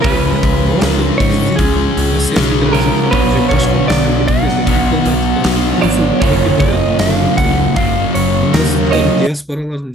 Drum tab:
HH |o-o-o-o-o-o-o-o-|o-o-o-o-o-o-o-o-|o-o-o-o-o-o-o-o-|
SD |----o-------o---|----o--o----o---|----o-------o---|
BD |o-o---o-o-------|o-o---o-o-------|o-o---o-o-------|